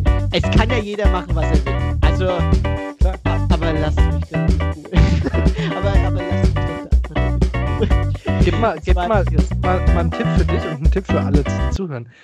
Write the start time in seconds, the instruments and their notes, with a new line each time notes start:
0.06 fingered electric bass G1, clean electric guitar D4 F#4 B4 D5, kick, closed hi-hat
0.19 muted clean electric guitar stroke, closed hi-hat
0.31 muted clean electric guitar stroke, open hi-hat
0.44 fingered electric bass G2, clean electric guitar D4 F#4 B4 E5, closed hi-hat
0.56 fingered electric bass G1, kick, snare
0.68 clean electric guitar D4 F#4 B4 D5, closed hi-hat
0.80 muted clean electric guitar stroke, open hi-hat
0.92 muted clean electric guitar stroke, closed hi-hat
1.04 clean electric guitar D4 F#4 B4 D5, kick, closed hi-hat
1.16 muted clean electric guitar stroke, closed hi-hat
1.29 fingered electric bass B1, muted clean electric guitar stroke, open hi-hat
1.41 clean electric guitar D4 F#4 B4 E5, closed hi-hat
1.54 kick, snare
1.66 fingered electric bass B1, clean electric guitar D4 F#4 B4 D5, closed hi-hat
1.79 fingered electric bass E1, clean electric guitar D4 F#4 B4 D5, snare, open hi-hat
1.90 fingered electric bass D#1, muted clean electric guitar stroke, closed hi-hat
2.03 fingered electric bass E1, clean electric guitar D4 G4 B4 D5, kick, closed hi-hat
2.15 muted clean electric guitar stroke, closed hi-hat
2.26 clean electric guitar D4 G4 B4 D5, open hi-hat
2.39 fingered electric bass E2, clean electric guitar D4 G4 B4 D5, closed hi-hat
2.52 fingered electric bass E1, muted clean electric guitar stroke, kick, snare
2.64 clean electric guitar D4 G4 B4 D5, closed hi-hat
2.76 clean electric guitar D4 G4 B4 D5, open hi-hat
2.89 muted clean electric guitar stroke, closed hi-hat
3.01 kick, closed hi-hat
3.13 muted clean electric guitar stroke, closed hi-hat
3.25 fingered electric bass G1, clean electric guitar D4 G4 B4 E5, open hi-hat
3.38 muted clean electric guitar stroke, closed hi-hat
3.50 muted clean electric guitar stroke, kick, snare
3.61 fingered electric bass G1, clean electric guitar D4 G4 B4 D5, closed hi-hat
3.74 fingered electric bass E1, clean electric guitar D4 G4 B4 D5, snare, open hi-hat
3.86 fingered electric bass D#1, muted clean electric guitar stroke, closed hi-hat
3.97 fingered electric bass E2, clean electric guitar D4 G4 B4 D5, kick, closed hi-hat
4.10 muted clean electric guitar stroke, closed hi-hat
4.22 muted clean electric guitar stroke, open hi-hat
4.34 fingered electric bass E3, clean electric guitar D4 G4 B4 E5, closed hi-hat
4.47 fingered electric bass E2, muted clean electric guitar stroke, kick, snare
4.60 clean electric guitar D4 G4 B4 D5, closed hi-hat
4.72 muted clean electric guitar stroke, open hi-hat
4.85 muted clean electric guitar stroke, closed hi-hat
4.96 fingered electric bass E3, clean electric guitar D4 G4 B4 D5, kick, closed hi-hat
5.08 fingered electric bass E2, muted clean electric guitar stroke, closed hi-hat
5.21 muted clean electric guitar stroke, open hi-hat
5.33 fingered electric bass E2, clean electric guitar D4 G4 B4 E5, closed hi-hat
5.45 kick, snare
5.58 fingered electric bass E3, muted clean electric guitar stroke, closed hi-hat
5.71 clean electric guitar D4 G4 B4 D5, open hi-hat
5.83 fingered electric bass F#1, clean electric guitar D4 G4 B4 D5, closed hi-hat
5.94 fingered electric bass G1, clean electric guitar D4 F#4 B4 D5, kick, closed hi-hat
6.06 muted clean electric guitar stroke, closed hi-hat
6.18 clean electric guitar D4 F#4 B4 D5, open hi-hat
6.31 fingered electric bass G2, clean electric guitar D4 F#4 B4 D5, closed hi-hat
6.43 fingered electric bass G1, kick, snare
6.55 clean electric guitar D4 F#4 B4 D5, closed hi-hat
6.67 clean electric guitar D4 F#4 B4 D5, open hi-hat
6.79 muted clean electric guitar stroke, closed hi-hat
6.91 kick, closed hi-hat
7.04 muted clean electric guitar stroke, closed hi-hat
7.16 fingered electric bass B1, clean electric guitar D4 F#4 B4 E5, open hi-hat
7.29 muted clean electric guitar stroke, closed hi-hat
7.42 muted clean electric guitar stroke, kick, snare
7.54 fingered electric bass B1, clean electric guitar D4 F#4 B4 D5, closed hi-hat
7.66 fingered electric bass F1, clean electric guitar D4 F#4 B4 D5, open hi-hat
7.78 fingered electric bass F#1, muted clean electric guitar stroke, closed hi-hat
7.90 fingered electric bass G1, clean electric guitar D4 F#4 B4 D5, kick, closed hi-hat
8.03 muted clean electric guitar stroke, closed hi-hat
8.14 muted clean electric guitar stroke, open hi-hat
8.27 fingered electric bass G2, clean electric guitar D4 F#4 B4 E5, closed hi-hat
8.40 fingered electric bass G1, kick, snare
8.52 clean electric guitar D4 F#4 B4 D5, closed hi-hat
8.64 muted clean electric guitar stroke, open hi-hat
8.77 muted clean electric guitar stroke, closed hi-hat
8.88 muted clean electric guitar stroke, kick, closed hi-hat
9.01 muted clean electric guitar stroke, closed hi-hat
9.13 fingered electric bass B1, open hi-hat
9.26 muted clean electric guitar stroke, closed hi-hat
9.38 muted clean electric guitar stroke, kick, snare
9.50 fingered electric bass B1, muted clean electric guitar stroke, closed hi-hat
9.62 fingered electric bass E1, clean electric guitar D4 F#4 B4 D5, snare, open hi-hat
9.75 fingered electric bass D#1, clean electric guitar D4 F#4 B4 D5, closed hi-hat
9.87 fingered electric bass E2, clean electric guitar B3 E4 G4 D5, kick, closed hi-hat
9.99 muted clean electric guitar stroke, closed hi-hat
10.12 clean electric guitar B3 E4 G4 D5, open hi-hat
10.24 fingered electric bass E3, clean electric guitar B3 E4 G4 D5, closed hi-hat
10.36 fingered electric bass E2, kick, snare
10.48 clean electric guitar B3 E4 G4 D5, closed hi-hat
10.60 clean electric guitar B3 E4 G4 D5, open hi-hat
10.72 muted clean electric guitar stroke, closed hi-hat
10.84 kick, closed hi-hat
10.96 muted clean electric guitar stroke, closed hi-hat
11.09 fingered electric bass G2, clean electric guitar B3 E4 G4 E5, open hi-hat
11.21 muted clean electric guitar stroke, closed hi-hat
11.34 muted clean electric guitar stroke, kick, snare
11.46 fingered electric bass G2, clean electric guitar B3 E4 G4 D5, closed hi-hat
11.57 fingered electric bass C2, clean electric guitar B3 E4 G4 D5, snare, open hi-hat
11.70 fingered electric bass C#2, muted clean electric guitar stroke, closed hi-hat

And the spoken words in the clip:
es kann ja jeder machen, was er will. Also, Klar. aber lass mich damit in Ruhe. aber, aber lass mich doch da einfach damit in Ruhe. Gib mal, gib mal, mal, mal einen Tipp für dich und einen Tipp für alle, die zuhören.